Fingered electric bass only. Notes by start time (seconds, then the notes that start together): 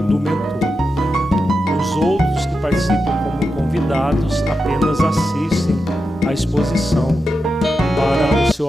Already playing: G#2
0.79 C#2
1.31 F#2
2.19 C#2
2.71 A#1
3.58 D#2
4.11 G#1
4.99 G#2
5.51 F2
6.39 A#1
6.92 D#2
7.79 A#1
8.31 C#2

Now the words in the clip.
do mentor. Os outros que participam como convidados apenas assistem à exposição para o seu